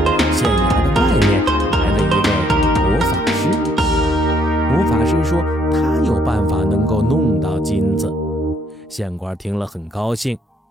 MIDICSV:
0, 0, Header, 1, 6, 480
1, 0, Start_track
1, 0, Key_signature, -3, "major"
1, 0, Tempo, 512821
1, 1619, Time_signature, 4, 2, 24, 8
1, 8511, End_track
2, 0, Start_track
2, 0, Title_t, "Clean electric guitar"
2, 0, Program_c, 0, 27
2, 59, Note_on_c, 0, 72, 75
2, 143, Note_off_c, 0, 72, 0
2, 420, Note_on_c, 0, 68, 79
2, 758, Note_off_c, 0, 68, 0
2, 899, Note_on_c, 0, 70, 74
2, 983, Note_off_c, 0, 70, 0
2, 1379, Note_on_c, 0, 72, 76
2, 1463, Note_off_c, 0, 72, 0
2, 1619, Note_on_c, 0, 70, 99
2, 1703, Note_off_c, 0, 70, 0
2, 1980, Note_on_c, 0, 72, 77
2, 2064, Note_off_c, 0, 72, 0
2, 2340, Note_on_c, 0, 70, 74
2, 2678, Note_off_c, 0, 70, 0
2, 2820, Note_on_c, 0, 70, 78
2, 2903, Note_off_c, 0, 70, 0
2, 3540, Note_on_c, 0, 70, 76
2, 4942, Note_off_c, 0, 70, 0
2, 8511, End_track
3, 0, Start_track
3, 0, Title_t, "Analog polysynth"
3, 0, Program_c, 1, 90
3, 0, Note_on_c, 1, 60, 73
3, 0, Note_on_c, 1, 65, 69
3, 0, Note_on_c, 1, 68, 65
3, 0, Note_on_c, 1, 72, 82
3, 1582, Note_off_c, 1, 60, 0
3, 1582, Note_off_c, 1, 65, 0
3, 1582, Note_off_c, 1, 68, 0
3, 1582, Note_off_c, 1, 72, 0
3, 1620, Note_on_c, 1, 58, 72
3, 1620, Note_on_c, 1, 63, 67
3, 1620, Note_on_c, 1, 67, 67
3, 1620, Note_on_c, 1, 70, 79
3, 3502, Note_off_c, 1, 58, 0
3, 3502, Note_off_c, 1, 63, 0
3, 3502, Note_off_c, 1, 67, 0
3, 3502, Note_off_c, 1, 70, 0
3, 3539, Note_on_c, 1, 58, 76
3, 3539, Note_on_c, 1, 63, 73
3, 3539, Note_on_c, 1, 67, 69
3, 3539, Note_on_c, 1, 70, 84
3, 7977, Note_off_c, 1, 58, 0
3, 7977, Note_off_c, 1, 63, 0
3, 7977, Note_off_c, 1, 67, 0
3, 7977, Note_off_c, 1, 70, 0
3, 8511, End_track
4, 0, Start_track
4, 0, Title_t, "Analog synth pad"
4, 0, Program_c, 2, 89
4, 0, Note_on_c, 2, 51, 77
4, 0, Note_on_c, 2, 63, 70
4, 0, Note_on_c, 2, 65, 71
4, 0, Note_on_c, 2, 68, 83
4, 1600, Note_off_c, 2, 65, 0
4, 1600, Note_off_c, 2, 68, 0
4, 1620, Note_on_c, 2, 67, 71
4, 1620, Note_on_c, 2, 70, 84
4, 3502, Note_off_c, 2, 51, 0
4, 3502, Note_off_c, 2, 63, 0
4, 3520, Note_off_c, 2, 67, 0
4, 3521, Note_off_c, 2, 70, 0
4, 3539, Note_on_c, 2, 51, 74
4, 3539, Note_on_c, 2, 63, 68
4, 3539, Note_on_c, 2, 67, 66
4, 3539, Note_on_c, 2, 70, 84
4, 7977, Note_off_c, 2, 51, 0
4, 7977, Note_off_c, 2, 63, 0
4, 7977, Note_off_c, 2, 67, 0
4, 7977, Note_off_c, 2, 70, 0
4, 8511, End_track
5, 0, Start_track
5, 0, Title_t, "Analog synth bass"
5, 0, Program_c, 3, 38
5, 0, Note_on_c, 3, 39, 100
5, 108, Note_off_c, 3, 39, 0
5, 180, Note_on_c, 3, 39, 104
5, 348, Note_off_c, 3, 39, 0
5, 418, Note_on_c, 3, 39, 99
5, 587, Note_off_c, 3, 39, 0
5, 660, Note_on_c, 3, 39, 105
5, 828, Note_off_c, 3, 39, 0
5, 900, Note_on_c, 3, 41, 91
5, 1068, Note_off_c, 3, 41, 0
5, 1140, Note_on_c, 3, 43, 86
5, 1308, Note_off_c, 3, 43, 0
5, 1379, Note_on_c, 3, 38, 93
5, 1548, Note_off_c, 3, 38, 0
5, 1619, Note_on_c, 3, 39, 108
5, 1787, Note_off_c, 3, 39, 0
5, 1859, Note_on_c, 3, 39, 98
5, 2027, Note_off_c, 3, 39, 0
5, 2100, Note_on_c, 3, 39, 99
5, 2268, Note_off_c, 3, 39, 0
5, 2339, Note_on_c, 3, 39, 98
5, 2507, Note_off_c, 3, 39, 0
5, 2581, Note_on_c, 3, 39, 111
5, 2748, Note_off_c, 3, 39, 0
5, 2820, Note_on_c, 3, 41, 91
5, 2988, Note_off_c, 3, 41, 0
5, 3059, Note_on_c, 3, 43, 88
5, 3299, Note_on_c, 3, 38, 89
5, 3314, Note_off_c, 3, 43, 0
5, 3468, Note_off_c, 3, 38, 0
5, 3540, Note_on_c, 3, 39, 96
5, 7978, Note_off_c, 3, 39, 0
5, 8511, End_track
6, 0, Start_track
6, 0, Title_t, "Drums"
6, 59, Note_on_c, 9, 42, 54
6, 153, Note_off_c, 9, 42, 0
6, 179, Note_on_c, 9, 38, 114
6, 179, Note_on_c, 9, 42, 77
6, 272, Note_off_c, 9, 38, 0
6, 273, Note_off_c, 9, 42, 0
6, 418, Note_on_c, 9, 36, 97
6, 419, Note_on_c, 9, 42, 69
6, 512, Note_off_c, 9, 36, 0
6, 513, Note_off_c, 9, 42, 0
6, 539, Note_on_c, 9, 42, 58
6, 633, Note_off_c, 9, 42, 0
6, 657, Note_on_c, 9, 42, 74
6, 660, Note_on_c, 9, 36, 93
6, 751, Note_off_c, 9, 42, 0
6, 754, Note_off_c, 9, 36, 0
6, 897, Note_on_c, 9, 42, 68
6, 900, Note_on_c, 9, 36, 96
6, 990, Note_off_c, 9, 42, 0
6, 994, Note_off_c, 9, 36, 0
6, 1017, Note_on_c, 9, 42, 42
6, 1110, Note_off_c, 9, 42, 0
6, 1138, Note_on_c, 9, 38, 107
6, 1140, Note_on_c, 9, 42, 69
6, 1232, Note_off_c, 9, 38, 0
6, 1234, Note_off_c, 9, 42, 0
6, 1381, Note_on_c, 9, 42, 76
6, 1474, Note_off_c, 9, 42, 0
6, 1498, Note_on_c, 9, 42, 52
6, 1592, Note_off_c, 9, 42, 0
6, 1619, Note_on_c, 9, 36, 104
6, 1620, Note_on_c, 9, 42, 68
6, 1713, Note_off_c, 9, 36, 0
6, 1714, Note_off_c, 9, 42, 0
6, 1860, Note_on_c, 9, 42, 65
6, 1954, Note_off_c, 9, 42, 0
6, 1980, Note_on_c, 9, 42, 55
6, 2073, Note_off_c, 9, 42, 0
6, 2099, Note_on_c, 9, 38, 109
6, 2099, Note_on_c, 9, 42, 77
6, 2192, Note_off_c, 9, 38, 0
6, 2193, Note_off_c, 9, 42, 0
6, 2339, Note_on_c, 9, 36, 95
6, 2340, Note_on_c, 9, 42, 70
6, 2432, Note_off_c, 9, 36, 0
6, 2433, Note_off_c, 9, 42, 0
6, 2459, Note_on_c, 9, 42, 57
6, 2553, Note_off_c, 9, 42, 0
6, 2578, Note_on_c, 9, 42, 70
6, 2581, Note_on_c, 9, 36, 90
6, 2671, Note_off_c, 9, 42, 0
6, 2674, Note_off_c, 9, 36, 0
6, 2818, Note_on_c, 9, 42, 67
6, 2911, Note_off_c, 9, 42, 0
6, 2937, Note_on_c, 9, 42, 41
6, 3031, Note_off_c, 9, 42, 0
6, 3059, Note_on_c, 9, 38, 99
6, 3061, Note_on_c, 9, 42, 69
6, 3153, Note_off_c, 9, 38, 0
6, 3154, Note_off_c, 9, 42, 0
6, 3301, Note_on_c, 9, 42, 73
6, 3395, Note_off_c, 9, 42, 0
6, 3419, Note_on_c, 9, 42, 52
6, 3513, Note_off_c, 9, 42, 0
6, 3540, Note_on_c, 9, 36, 98
6, 3540, Note_on_c, 9, 49, 76
6, 3634, Note_off_c, 9, 36, 0
6, 3634, Note_off_c, 9, 49, 0
6, 8511, End_track
0, 0, End_of_file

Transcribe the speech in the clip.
县衙的外面来了一位魔法师。魔法师说他有办法能够弄到金子。县官听了很高兴，